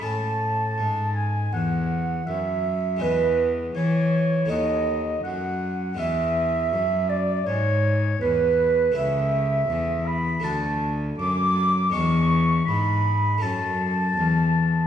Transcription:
<<
  \new Staff \with { instrumentName = "Flute" } { \time 4/4 \key a \major \tempo 4 = 81 a''4. gis''8 fis''4 e''4 | b'8 r8 cis''4 dis''4 fis''4 | e''4. d''8 cis''4 b'4 | e''4. b''8 a''8 r8 d'''4 |
cis'''4 b''4 a''2 | }
  \new Staff \with { instrumentName = "Oboe" } { \time 4/4 \key a \major a''4. gis''8 fis''4 e''4 | b'8 r8 cis''4 dis''4 fis''4 | e''4. d''8 cis''4 b'4 | e''4. b''8 a''8 r8 d'''4 |
cis'''4 b''4 a''2 | }
  \new Staff \with { instrumentName = "Harpsichord" } { \time 4/4 \key a \major <a cis' e'>1 | <gis b e'>2 <a b fis'>2 | <gis b e'>1 | <a e'>2 <a d' fis'>2 |
<gis d' e'>2 <a cis' a'>2 | }
  \new Staff \with { instrumentName = "Harpsichord" } { \clef bass \time 4/4 \key a \major a,4 gis,4 e,4 fis,4 | e,4 e4 dis,4 fis,4 | e,4 fis,4 gis,4 e,4 | cis,4 e,4 d,4 fis,4 |
e,4 gis,4 fis,4 e,4 | }
  \new Staff \with { instrumentName = "Cello" } { \clef bass \time 4/4 \key a \major a,4 gis,4 e,4 fis,4 | e,4 e4 dis,4 fis,4 | e,4 fis,4 gis,4 e,4 | cis,4 e,4 d,4 fis,4 |
e,4 gis,4 fis,4 e,4 | }
>>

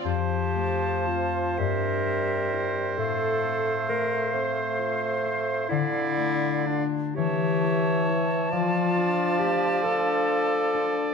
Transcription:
<<
  \new Staff \with { instrumentName = "Flute" } { \time 6/8 \key f \major \tempo 4. = 44 a''4. e''4. | f''2.~ | f''4 r8 a''4.~ | a''2. | }
  \new Staff \with { instrumentName = "Oboe" } { \time 6/8 \key f \major c''2.~ | c''2. | d''4 r8 cis''4. | d''2. | }
  \new Staff \with { instrumentName = "Clarinet" } { \time 6/8 \key f \major g'4 f'8 bes'4. | a'4 bes'8 c''4. | e'4 d'8 g'4 r8 | f'4 g'8 a'4. | }
  \new Staff \with { instrumentName = "Harp" } { \time 6/8 \key f \major << { <a f'>4. r4. | r2. | r2. | r2. | } \\ { f,8 a8 <c' f'>8 g,8 c'8 <e' c''>8 | a,8 c'8 a8 c'8 f'8 c'8 | d8 a8 <f' d''>8 e8 e'8 <e' cis''>8 | f8 d'8 a4 d''8 d'8 | } >> }
  \new Staff \with { instrumentName = "Bassoon" } { \clef bass \time 6/8 \key f \major f4. g4. | a2. | d4 r8 e4. | f2. | }
>>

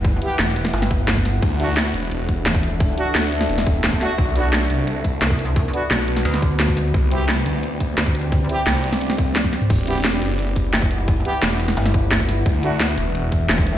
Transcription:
<<
  \new Staff \with { instrumentName = "Ambient pad" } { \time 4/4 \key e \minor \tempo 4 = 174 <e' b' fis''>1 | <d' a' e''>1~ | <d' a' e''>1 | <b fis' b'>1~ |
<b fis' b'>1 | <c' g' d''>1~ | <c' g' d''>1 | <e' b' fis''>1~ |
<e' b' fis''>1 | <d' a' e''>1 | }
  \new Staff \with { instrumentName = "Brass ensemble" } { \time 4/4 \key e \minor r8 <b e' g'>8 r2. | r8 <a d' fis'>8 r2. | r8 <a d' fis'>8 r2 r8 <a d' fis'>8 | r8 <b d' fis'>8 r2. |
r8 <b d' fis'>8 r2. | r8 <c' e' g'>8 r2. | r8 <c' e' g'>8 r2. | r8 <b e' g'>8 r2. |
r8 <b e' g'>8 r2. | r8 <a d' fis'>8 r2. | }
  \new Staff \with { instrumentName = "Detuned saw bass" } { \clef bass \time 4/4 \key e \minor r4 e,,4 r2 | d,4. e,,4. r4 | r4 d,4 e,,4. r8 | b,,4. c,4. r4 |
r4 b,,4 r2 | c,4. d,4. r4 | r4 c,4 c,4 r4 | e,,4. fis,,4. r4 |
r4 e,,4 r2 | d,4. e,,4. r4 | }
  \new Staff \with { instrumentName = "Wobble bass" } { \clef bass \time 4/4 \key e \minor fis,,8 r4. g,,2 | r2. e,,4~ | e,,8 r2. r8 | r2. c,4~ |
c,8 r4. d,2 | r2. d,4~ | d,8 r2. r8 | r2. fis,,4~ |
fis,,8 r4. g,,2 | r2. e,,4 | }
  \new DrumStaff \with { instrumentName = "Drums" } \drummode { \time 4/4 <hh bd>8 hh8 <hh sn>8 hh16 sn16 hh16 sn16 <hh bd>8 <hh sn>16 bd16 <hh sn>8 | <hh bd>8 hh8 <hh sn>8 hh8 hh8 <hh bd>8 <hh sn>16 bd16 hh8 | <hh bd>8 hh8 <hh sn>8 hh16 sn16 hh16 sn16 <hh bd>8 <hh sn>16 bd16 <hh sn>8 | <hh bd>8 hh8 <hh sn>8 hh8 hh8 <hh bd>8 <hh sn>16 bd16 hh8 |
<hh bd>8 hh8 <hh sn>8 hh16 sn16 hh16 sn16 <hh bd>8 <hh sn>16 bd16 <hh sn>8 | <hh bd>8 hh8 <hh sn>8 hh8 hh8 <hh bd>8 <hh sn>16 bd16 hh8 | <hh bd>8 hh8 <hh sn>8 hh16 sn16 hh16 sn16 <hh bd>8 <hh sn tommh>16 <bd tommh>16 <hh sn>16 toml16 | <cymc hh bd>8 hh8 <hh sn>8 hh8 hh8 <hh bd>8 <hh sn>16 bd16 hh8 |
<hh bd>8 hh8 <hh sn>8 hh16 sn16 hh16 sn16 <hh bd>8 <hh sn>16 bd16 <hh sn>8 | <hh bd>8 hh8 <hh sn>8 hh8 hh8 <hh bd>8 <hh sn>16 bd16 hh8 | }
>>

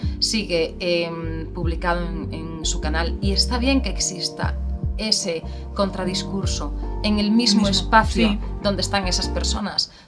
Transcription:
<<
  \new Staff \with { instrumentName = "Clean electric guitar" } { \time 4/4 \key g \minor \tempo 4 = 75 r8 <f' a' bes'>4 r4. r16 <f' a' bes'>8. | r8 <d' ees' f' bes'>4 r4. r16 <d' ees' f' bes'>8. | r8 <f' a' bes'>4 r4. r16 <f' a' bes'>8. | }
  \new Staff \with { instrumentName = "FM electric piano" } { \time 4/4 \key g \minor <g bes d' f'>2.~ <g bes d' f'>8 <g bes d' f' a''>8 | <ees g f' bes' d''>2.~ <ees g f' bes' d''>8 <ees g f' bes' d''>8 | <g bes d' f' a''>2.~ <g bes d' f' a''>8 <g bes d' f' a''>8 | }
  \new Staff \with { instrumentName = "String section" } { \time 4/4 \key g \minor <f bes g'>1 | <ees f' d''>1 | <f g'>1 | }
  \new Staff \with { instrumentName = "Analog synth bass" } { \clef bass \time 4/4 \key g \minor g,,8. d,,16 r8 g,,4~ g,,16 g,,8 g,,16 c,8 | c,8. g,,16 r8 c,8 g,,16 r8 c,8 g,,8. | g,,8. d,,16 r8 g,,4~ g,,16 g,,8 g,,16 c,8 | }
  \new DrumStaff \with { instrumentName = "Drums" } \drummode { \time 4/4 bd8 hh8 hh8 hh8 <hh bd>8 hh8 hh8 hh8 | <hh bd>8 hh8 hh8 <hh bd>8 <hh bd>8 hh8 hh8 hh8 | <hh bd>8 hh8 hh8 hh8 <hh bd>8 hh8 hh8 hh8 | }
>>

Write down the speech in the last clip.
sigue em, publicado en, su canal. Y está bien que exista ese contradiscurso en el mismo, espacio donde están esas personas